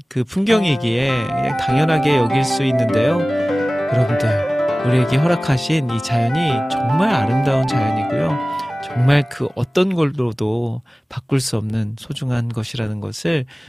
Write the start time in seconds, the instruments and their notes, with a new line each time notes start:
0.49 kora F3
0.69 kora C5
1.09 kora C4
1.29 flute F5
1.49 kora B4, flute A5
1.53 flute G5
1.69 kora C3
1.89 kora D4, flute G5
2.09 kora C4, flute A5
2.29 kora G3, flute G5
2.50 kora G4, flute G5
2.70 flute E5
2.89 kora G2, flute D5
3.09 flute C5, kora G5
3.19 kora F5
3.29 flute D5, kora E5
3.39 kora D5
3.49 kora D3 C5, flute B4
3.59 kora B4
3.68 kora A4, flute D5
3.78 kora G4
3.89 kora F4, flute E5
3.99 kora G4
4.09 kora D3 A4, flute D5
4.19 kora B4
4.26 kora C5, flute D5 E5
4.39 kora D5
4.43 flute C5 D5
4.49 kora D4
4.59 kora E4
4.68 kora A3 F4
4.79 kora G4
4.89 kora D4
4.99 kora E4
5.09 kora F4
5.18 kora G4
5.29 kora F3
5.89 kora C4
6.09 flute F5
6.29 kora B4, flute G5
6.49 kora C3
6.70 kora D4, flute G5
6.89 kora C4, flute A5
7.10 kora G3, flute G5
7.30 kora G4, flute G5
7.51 flute E5
7.63 flute A5
7.70 kora G2 E5, flute G5
7.80 kora D5
7.90 kora E5
8.00 kora F5
8.10 flute D5, kora E5
8.19 kora D5
8.29 kora D3 E5, flute B5
8.40 kora F5
8.49 kora E5
8.60 kora D5
8.70 kora B4, flute G5
8.80 kora G4
8.90 kora D3 A4, flute G5
8.94 flute F5
8.99 kora B4
9.09 kora A4
9.20 kora G4
9.30 kora A4
9.39 kora B4
9.49 kora A3 G4
9.59 kora E4
9.69 kora F4
9.79 kora G4
9.89 kora E4
9.99 kora D4